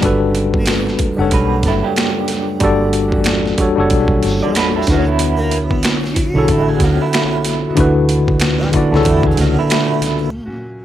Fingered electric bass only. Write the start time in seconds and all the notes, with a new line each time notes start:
0.04 G1
1.00 muted fingered electric bass stroke
1.19 F#1
1.32 B1
1.64 G1
2.62 G1
3.59 muted fingered electric bass stroke
3.78 F#1
3.91 B1
4.24 G1
4.88 D2
6.17 muted fingered electric bass stroke
6.35 B1
6.49 A1
6.81 D2
7.78 D2
8.74 muted fingered electric bass stroke
8.93 C#2
9.06 E2
9.39 C#2